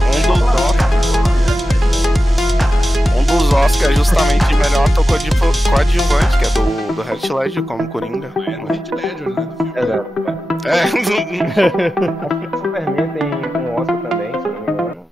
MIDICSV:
0, 0, Header, 1, 5, 480
1, 0, Start_track
1, 0, Tempo, 451128
1, 1334, Time_signature, 4, 2, 24, 8
1, 15889, End_track
2, 0, Start_track
2, 0, Title_t, "Synth arpeggio sound"
2, 0, Program_c, 0, 84
2, 14, Note_on_c, 0, 68, 74
2, 65, Note_off_c, 0, 68, 0
2, 254, Note_on_c, 0, 68, 75
2, 330, Note_off_c, 0, 68, 0
2, 373, Note_on_c, 0, 65, 88
2, 425, Note_off_c, 0, 65, 0
2, 613, Note_on_c, 0, 65, 111
2, 644, Note_off_c, 0, 65, 0
2, 853, Note_on_c, 0, 72, 81
2, 905, Note_off_c, 0, 72, 0
2, 975, Note_on_c, 0, 68, 78
2, 1025, Note_off_c, 0, 68, 0
2, 1214, Note_on_c, 0, 68, 77
2, 1290, Note_off_c, 0, 68, 0
2, 1333, Note_on_c, 0, 65, 85
2, 1384, Note_off_c, 0, 65, 0
2, 1572, Note_on_c, 0, 65, 103
2, 1604, Note_off_c, 0, 65, 0
2, 1813, Note_on_c, 0, 72, 86
2, 1865, Note_off_c, 0, 72, 0
2, 1935, Note_on_c, 0, 68, 80
2, 1985, Note_off_c, 0, 68, 0
2, 2174, Note_on_c, 0, 68, 77
2, 2250, Note_off_c, 0, 68, 0
2, 2294, Note_on_c, 0, 65, 84
2, 2345, Note_off_c, 0, 65, 0
2, 2533, Note_on_c, 0, 65, 109
2, 2564, Note_off_c, 0, 65, 0
2, 2773, Note_on_c, 0, 72, 84
2, 2825, Note_off_c, 0, 72, 0
2, 2895, Note_on_c, 0, 68, 78
2, 2945, Note_off_c, 0, 68, 0
2, 3135, Note_on_c, 0, 68, 78
2, 3210, Note_off_c, 0, 68, 0
2, 3254, Note_on_c, 0, 65, 83
2, 3305, Note_off_c, 0, 65, 0
2, 3493, Note_on_c, 0, 65, 102
2, 3524, Note_off_c, 0, 65, 0
2, 3733, Note_on_c, 0, 72, 82
2, 3785, Note_off_c, 0, 72, 0
2, 3854, Note_on_c, 0, 68, 80
2, 3905, Note_off_c, 0, 68, 0
2, 4094, Note_on_c, 0, 68, 75
2, 4170, Note_off_c, 0, 68, 0
2, 4213, Note_on_c, 0, 65, 89
2, 4265, Note_off_c, 0, 65, 0
2, 4453, Note_on_c, 0, 65, 105
2, 4484, Note_off_c, 0, 65, 0
2, 4693, Note_on_c, 0, 72, 82
2, 4745, Note_off_c, 0, 72, 0
2, 4814, Note_on_c, 0, 68, 78
2, 4865, Note_off_c, 0, 68, 0
2, 5055, Note_on_c, 0, 68, 80
2, 5130, Note_off_c, 0, 68, 0
2, 5174, Note_on_c, 0, 65, 85
2, 5225, Note_off_c, 0, 65, 0
2, 5414, Note_on_c, 0, 65, 105
2, 5444, Note_off_c, 0, 65, 0
2, 5654, Note_on_c, 0, 72, 86
2, 5705, Note_off_c, 0, 72, 0
2, 5775, Note_on_c, 0, 68, 79
2, 5825, Note_off_c, 0, 68, 0
2, 6015, Note_on_c, 0, 68, 75
2, 6091, Note_off_c, 0, 68, 0
2, 6134, Note_on_c, 0, 65, 86
2, 6185, Note_off_c, 0, 65, 0
2, 6373, Note_on_c, 0, 65, 78
2, 6450, Note_off_c, 0, 65, 0
2, 6495, Note_on_c, 0, 65, 77
2, 6571, Note_off_c, 0, 65, 0
2, 6614, Note_on_c, 0, 72, 82
2, 6665, Note_off_c, 0, 72, 0
2, 6735, Note_on_c, 0, 77, 99
2, 6765, Note_off_c, 0, 77, 0
2, 6974, Note_on_c, 0, 67, 80
2, 7050, Note_off_c, 0, 67, 0
2, 7093, Note_on_c, 0, 64, 78
2, 7145, Note_off_c, 0, 64, 0
2, 7333, Note_on_c, 0, 64, 100
2, 7364, Note_off_c, 0, 64, 0
2, 7573, Note_on_c, 0, 71, 83
2, 7625, Note_off_c, 0, 71, 0
2, 7694, Note_on_c, 0, 67, 74
2, 7745, Note_off_c, 0, 67, 0
2, 7934, Note_on_c, 0, 67, 74
2, 8010, Note_off_c, 0, 67, 0
2, 8054, Note_on_c, 0, 64, 86
2, 8105, Note_off_c, 0, 64, 0
2, 8293, Note_on_c, 0, 64, 100
2, 8324, Note_off_c, 0, 64, 0
2, 8533, Note_on_c, 0, 71, 79
2, 8585, Note_off_c, 0, 71, 0
2, 8654, Note_on_c, 0, 67, 75
2, 8705, Note_off_c, 0, 67, 0
2, 8895, Note_on_c, 0, 67, 79
2, 8970, Note_off_c, 0, 67, 0
2, 9013, Note_on_c, 0, 64, 83
2, 9065, Note_off_c, 0, 64, 0
2, 9253, Note_on_c, 0, 64, 100
2, 9284, Note_off_c, 0, 64, 0
2, 9493, Note_on_c, 0, 71, 82
2, 9545, Note_off_c, 0, 71, 0
2, 9614, Note_on_c, 0, 67, 75
2, 9665, Note_off_c, 0, 67, 0
2, 9854, Note_on_c, 0, 67, 75
2, 9930, Note_off_c, 0, 67, 0
2, 9973, Note_on_c, 0, 64, 85
2, 10025, Note_off_c, 0, 64, 0
2, 10213, Note_on_c, 0, 64, 102
2, 10244, Note_off_c, 0, 64, 0
2, 10453, Note_on_c, 0, 71, 80
2, 10505, Note_off_c, 0, 71, 0
2, 10574, Note_on_c, 0, 67, 73
2, 10625, Note_off_c, 0, 67, 0
2, 10814, Note_on_c, 0, 67, 79
2, 10890, Note_off_c, 0, 67, 0
2, 10933, Note_on_c, 0, 64, 81
2, 10985, Note_off_c, 0, 64, 0
2, 11173, Note_on_c, 0, 64, 104
2, 11204, Note_off_c, 0, 64, 0
2, 11414, Note_on_c, 0, 71, 81
2, 11465, Note_off_c, 0, 71, 0
2, 11534, Note_on_c, 0, 67, 74
2, 11585, Note_off_c, 0, 67, 0
2, 11775, Note_on_c, 0, 67, 73
2, 11850, Note_off_c, 0, 67, 0
2, 11893, Note_on_c, 0, 64, 82
2, 11945, Note_off_c, 0, 64, 0
2, 12133, Note_on_c, 0, 64, 100
2, 12164, Note_off_c, 0, 64, 0
2, 12373, Note_on_c, 0, 71, 80
2, 12425, Note_off_c, 0, 71, 0
2, 12494, Note_on_c, 0, 67, 78
2, 12545, Note_off_c, 0, 67, 0
2, 12734, Note_on_c, 0, 67, 79
2, 12810, Note_off_c, 0, 67, 0
2, 12853, Note_on_c, 0, 64, 82
2, 12905, Note_off_c, 0, 64, 0
2, 13093, Note_on_c, 0, 64, 101
2, 13124, Note_off_c, 0, 64, 0
2, 13333, Note_on_c, 0, 71, 80
2, 13385, Note_off_c, 0, 71, 0
2, 13454, Note_on_c, 0, 67, 75
2, 13505, Note_off_c, 0, 67, 0
2, 13694, Note_on_c, 0, 67, 73
2, 13770, Note_off_c, 0, 67, 0
2, 13813, Note_on_c, 0, 64, 88
2, 13865, Note_off_c, 0, 64, 0
2, 14053, Note_on_c, 0, 62, 101
2, 14105, Note_off_c, 0, 62, 0
2, 14174, Note_on_c, 0, 64, 94
2, 14205, Note_off_c, 0, 64, 0
2, 14294, Note_on_c, 0, 71, 81
2, 14371, Note_off_c, 0, 71, 0
2, 14415, Note_on_c, 0, 64, 74
2, 14465, Note_off_c, 0, 64, 0
2, 14655, Note_on_c, 0, 64, 77
2, 14705, Note_off_c, 0, 64, 0
2, 14774, Note_on_c, 0, 65, 82
2, 14825, Note_off_c, 0, 65, 0
2, 15014, Note_on_c, 0, 65, 103
2, 15045, Note_off_c, 0, 65, 0
2, 15254, Note_on_c, 0, 72, 80
2, 15305, Note_off_c, 0, 72, 0
2, 15375, Note_on_c, 0, 68, 75
2, 15425, Note_off_c, 0, 68, 0
2, 15615, Note_on_c, 0, 63, 78
2, 15691, Note_off_c, 0, 63, 0
2, 15734, Note_on_c, 0, 65, 84
2, 15785, Note_off_c, 0, 65, 0
2, 15889, End_track
3, 0, Start_track
3, 0, Title_t, "Synth drone"
3, 0, Program_c, 1, 95
3, 0, Note_on_c, 1, 52, 81
3, 0, Note_on_c, 1, 64, 82
3, 7142, Note_off_c, 1, 52, 0
3, 7142, Note_off_c, 1, 64, 0
3, 15889, End_track
4, 0, Start_track
4, 0, Title_t, "Sub bass"
4, 0, Program_c, 2, 38
4, 14, Note_on_c, 2, 29, 78
4, 127, Note_off_c, 2, 29, 0
4, 134, Note_on_c, 2, 29, 100
4, 248, Note_off_c, 2, 29, 0
4, 254, Note_on_c, 2, 29, 81
4, 371, Note_off_c, 2, 29, 0
4, 494, Note_on_c, 2, 29, 80
4, 607, Note_off_c, 2, 29, 0
4, 614, Note_on_c, 2, 29, 105
4, 728, Note_off_c, 2, 29, 0
4, 735, Note_on_c, 2, 29, 84
4, 851, Note_off_c, 2, 29, 0
4, 974, Note_on_c, 2, 29, 79
4, 1087, Note_off_c, 2, 29, 0
4, 1093, Note_on_c, 2, 29, 99
4, 1208, Note_off_c, 2, 29, 0
4, 1214, Note_on_c, 2, 29, 83
4, 1331, Note_off_c, 2, 29, 0
4, 1454, Note_on_c, 2, 29, 82
4, 1567, Note_off_c, 2, 29, 0
4, 1573, Note_on_c, 2, 29, 97
4, 1688, Note_off_c, 2, 29, 0
4, 1695, Note_on_c, 2, 29, 80
4, 1811, Note_off_c, 2, 29, 0
4, 1936, Note_on_c, 2, 29, 78
4, 2048, Note_off_c, 2, 29, 0
4, 2054, Note_on_c, 2, 29, 103
4, 2169, Note_off_c, 2, 29, 0
4, 2176, Note_on_c, 2, 29, 83
4, 2292, Note_off_c, 2, 29, 0
4, 2416, Note_on_c, 2, 29, 82
4, 2529, Note_off_c, 2, 29, 0
4, 2535, Note_on_c, 2, 29, 102
4, 2650, Note_off_c, 2, 29, 0
4, 2656, Note_on_c, 2, 29, 82
4, 2772, Note_off_c, 2, 29, 0
4, 2896, Note_on_c, 2, 29, 81
4, 3009, Note_off_c, 2, 29, 0
4, 3015, Note_on_c, 2, 29, 103
4, 3130, Note_off_c, 2, 29, 0
4, 3136, Note_on_c, 2, 29, 85
4, 3252, Note_off_c, 2, 29, 0
4, 3375, Note_on_c, 2, 29, 82
4, 3488, Note_off_c, 2, 29, 0
4, 3495, Note_on_c, 2, 29, 103
4, 3609, Note_off_c, 2, 29, 0
4, 3615, Note_on_c, 2, 29, 86
4, 3732, Note_off_c, 2, 29, 0
4, 3856, Note_on_c, 2, 29, 76
4, 3968, Note_off_c, 2, 29, 0
4, 3975, Note_on_c, 2, 29, 99
4, 4089, Note_off_c, 2, 29, 0
4, 4095, Note_on_c, 2, 29, 81
4, 4212, Note_off_c, 2, 29, 0
4, 4335, Note_on_c, 2, 29, 77
4, 4448, Note_off_c, 2, 29, 0
4, 4454, Note_on_c, 2, 29, 104
4, 4569, Note_off_c, 2, 29, 0
4, 4575, Note_on_c, 2, 29, 84
4, 4692, Note_off_c, 2, 29, 0
4, 4815, Note_on_c, 2, 29, 81
4, 4927, Note_off_c, 2, 29, 0
4, 4933, Note_on_c, 2, 29, 100
4, 5048, Note_off_c, 2, 29, 0
4, 5054, Note_on_c, 2, 29, 87
4, 5171, Note_off_c, 2, 29, 0
4, 5294, Note_on_c, 2, 29, 80
4, 5407, Note_off_c, 2, 29, 0
4, 5413, Note_on_c, 2, 29, 100
4, 5527, Note_off_c, 2, 29, 0
4, 5534, Note_on_c, 2, 29, 85
4, 5651, Note_off_c, 2, 29, 0
4, 5773, Note_on_c, 2, 29, 76
4, 5886, Note_off_c, 2, 29, 0
4, 5892, Note_on_c, 2, 29, 101
4, 6007, Note_off_c, 2, 29, 0
4, 6013, Note_on_c, 2, 29, 81
4, 6131, Note_off_c, 2, 29, 0
4, 6253, Note_on_c, 2, 29, 82
4, 6366, Note_off_c, 2, 29, 0
4, 6372, Note_on_c, 2, 29, 104
4, 6487, Note_off_c, 2, 29, 0
4, 6493, Note_on_c, 2, 29, 83
4, 6611, Note_off_c, 2, 29, 0
4, 6734, Note_on_c, 2, 29, 81
4, 6846, Note_off_c, 2, 29, 0
4, 6852, Note_on_c, 2, 29, 101
4, 6968, Note_off_c, 2, 29, 0
4, 6974, Note_on_c, 2, 29, 84
4, 7091, Note_off_c, 2, 29, 0
4, 15889, End_track
5, 0, Start_track
5, 0, Title_t, "Drums"
5, 134, Note_on_c, 9, 46, 110
5, 240, Note_off_c, 9, 46, 0
5, 255, Note_on_c, 9, 42, 64
5, 361, Note_off_c, 9, 42, 0
5, 373, Note_on_c, 9, 36, 123
5, 373, Note_on_c, 9, 42, 65
5, 373, Note_on_c, 9, 51, 69
5, 480, Note_off_c, 9, 36, 0
5, 480, Note_off_c, 9, 42, 0
5, 480, Note_off_c, 9, 51, 0
5, 613, Note_on_c, 9, 46, 107
5, 720, Note_off_c, 9, 46, 0
5, 734, Note_on_c, 9, 42, 64
5, 841, Note_off_c, 9, 42, 0
5, 853, Note_on_c, 9, 36, 120
5, 853, Note_on_c, 9, 39, 113
5, 853, Note_on_c, 9, 42, 59
5, 853, Note_on_c, 9, 51, 65
5, 959, Note_off_c, 9, 39, 0
5, 959, Note_off_c, 9, 42, 0
5, 959, Note_off_c, 9, 51, 0
5, 960, Note_off_c, 9, 36, 0
5, 1093, Note_on_c, 9, 46, 107
5, 1200, Note_off_c, 9, 46, 0
5, 1214, Note_on_c, 9, 42, 67
5, 1320, Note_off_c, 9, 42, 0
5, 1333, Note_on_c, 9, 36, 117
5, 1333, Note_on_c, 9, 42, 65
5, 1333, Note_on_c, 9, 51, 71
5, 1440, Note_off_c, 9, 36, 0
5, 1440, Note_off_c, 9, 42, 0
5, 1440, Note_off_c, 9, 51, 0
5, 1573, Note_on_c, 9, 36, 61
5, 1573, Note_on_c, 9, 46, 100
5, 1680, Note_off_c, 9, 36, 0
5, 1680, Note_off_c, 9, 46, 0
5, 1695, Note_on_c, 9, 42, 64
5, 1801, Note_off_c, 9, 42, 0
5, 1813, Note_on_c, 9, 36, 116
5, 1814, Note_on_c, 9, 42, 65
5, 1814, Note_on_c, 9, 51, 72
5, 1920, Note_off_c, 9, 36, 0
5, 1920, Note_off_c, 9, 42, 0
5, 1920, Note_off_c, 9, 51, 0
5, 2053, Note_on_c, 9, 46, 103
5, 2160, Note_off_c, 9, 46, 0
5, 2174, Note_on_c, 9, 42, 63
5, 2280, Note_off_c, 9, 42, 0
5, 2293, Note_on_c, 9, 36, 120
5, 2293, Note_on_c, 9, 42, 64
5, 2293, Note_on_c, 9, 51, 71
5, 2399, Note_off_c, 9, 42, 0
5, 2399, Note_off_c, 9, 51, 0
5, 2400, Note_off_c, 9, 36, 0
5, 2533, Note_on_c, 9, 46, 107
5, 2640, Note_off_c, 9, 46, 0
5, 2654, Note_on_c, 9, 42, 64
5, 2761, Note_off_c, 9, 42, 0
5, 2773, Note_on_c, 9, 36, 114
5, 2774, Note_on_c, 9, 39, 116
5, 2774, Note_on_c, 9, 42, 62
5, 2774, Note_on_c, 9, 51, 71
5, 2880, Note_off_c, 9, 36, 0
5, 2880, Note_off_c, 9, 39, 0
5, 2880, Note_off_c, 9, 42, 0
5, 2880, Note_off_c, 9, 51, 0
5, 3014, Note_on_c, 9, 46, 102
5, 3120, Note_off_c, 9, 46, 0
5, 3135, Note_on_c, 9, 42, 66
5, 3241, Note_off_c, 9, 42, 0
5, 3253, Note_on_c, 9, 36, 117
5, 3254, Note_on_c, 9, 42, 65
5, 3254, Note_on_c, 9, 51, 72
5, 3360, Note_off_c, 9, 36, 0
5, 3361, Note_off_c, 9, 42, 0
5, 3361, Note_off_c, 9, 51, 0
5, 3493, Note_on_c, 9, 46, 105
5, 3600, Note_off_c, 9, 46, 0
5, 3614, Note_on_c, 9, 42, 69
5, 3721, Note_off_c, 9, 42, 0
5, 3733, Note_on_c, 9, 36, 115
5, 3734, Note_on_c, 9, 42, 66
5, 3734, Note_on_c, 9, 51, 74
5, 3840, Note_off_c, 9, 36, 0
5, 3840, Note_off_c, 9, 42, 0
5, 3840, Note_off_c, 9, 51, 0
5, 3973, Note_on_c, 9, 46, 104
5, 4080, Note_off_c, 9, 46, 0
5, 4095, Note_on_c, 9, 42, 67
5, 4201, Note_off_c, 9, 42, 0
5, 4214, Note_on_c, 9, 36, 113
5, 4214, Note_on_c, 9, 42, 64
5, 4214, Note_on_c, 9, 51, 71
5, 4320, Note_off_c, 9, 36, 0
5, 4320, Note_off_c, 9, 42, 0
5, 4320, Note_off_c, 9, 51, 0
5, 4453, Note_on_c, 9, 46, 103
5, 4560, Note_off_c, 9, 46, 0
5, 4574, Note_on_c, 9, 42, 65
5, 4681, Note_off_c, 9, 42, 0
5, 4694, Note_on_c, 9, 36, 112
5, 4694, Note_on_c, 9, 39, 117
5, 4694, Note_on_c, 9, 42, 62
5, 4694, Note_on_c, 9, 51, 69
5, 4800, Note_off_c, 9, 36, 0
5, 4800, Note_off_c, 9, 39, 0
5, 4800, Note_off_c, 9, 42, 0
5, 4800, Note_off_c, 9, 51, 0
5, 4933, Note_on_c, 9, 46, 103
5, 5040, Note_off_c, 9, 46, 0
5, 5054, Note_on_c, 9, 42, 69
5, 5161, Note_off_c, 9, 42, 0
5, 5173, Note_on_c, 9, 36, 117
5, 5173, Note_on_c, 9, 42, 68
5, 5173, Note_on_c, 9, 51, 68
5, 5279, Note_off_c, 9, 42, 0
5, 5279, Note_off_c, 9, 51, 0
5, 5280, Note_off_c, 9, 36, 0
5, 5413, Note_on_c, 9, 36, 58
5, 5413, Note_on_c, 9, 46, 105
5, 5520, Note_off_c, 9, 36, 0
5, 5520, Note_off_c, 9, 46, 0
5, 5535, Note_on_c, 9, 42, 68
5, 5641, Note_off_c, 9, 42, 0
5, 5653, Note_on_c, 9, 36, 118
5, 5654, Note_on_c, 9, 42, 66
5, 5654, Note_on_c, 9, 51, 72
5, 5760, Note_off_c, 9, 36, 0
5, 5760, Note_off_c, 9, 42, 0
5, 5760, Note_off_c, 9, 51, 0
5, 5894, Note_on_c, 9, 46, 103
5, 6000, Note_off_c, 9, 46, 0
5, 6015, Note_on_c, 9, 42, 69
5, 6121, Note_off_c, 9, 42, 0
5, 6133, Note_on_c, 9, 36, 114
5, 6134, Note_on_c, 9, 42, 70
5, 6134, Note_on_c, 9, 51, 72
5, 6240, Note_off_c, 9, 36, 0
5, 6240, Note_off_c, 9, 42, 0
5, 6240, Note_off_c, 9, 51, 0
5, 6373, Note_on_c, 9, 46, 103
5, 6480, Note_off_c, 9, 46, 0
5, 6494, Note_on_c, 9, 46, 60
5, 6601, Note_off_c, 9, 46, 0
5, 6613, Note_on_c, 9, 36, 117
5, 6614, Note_on_c, 9, 39, 122
5, 6614, Note_on_c, 9, 42, 64
5, 6614, Note_on_c, 9, 51, 68
5, 6720, Note_off_c, 9, 36, 0
5, 6720, Note_off_c, 9, 39, 0
5, 6720, Note_off_c, 9, 42, 0
5, 6720, Note_off_c, 9, 51, 0
5, 6853, Note_on_c, 9, 46, 109
5, 6960, Note_off_c, 9, 46, 0
5, 6975, Note_on_c, 9, 42, 73
5, 7081, Note_off_c, 9, 42, 0
5, 15889, End_track
0, 0, End_of_file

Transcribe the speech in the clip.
Um dos Oscars. Zack Nolan, Zack Nolan Cut. Um dos Oscars é justamente de melhor ator coadju- coadjuvante, que é do, do Heath Ledger como Coringa. Mas é do Heath Ledger, não é do filme. Exato. É, Acho que o Superman tem um Oscar também, se eu não me engano.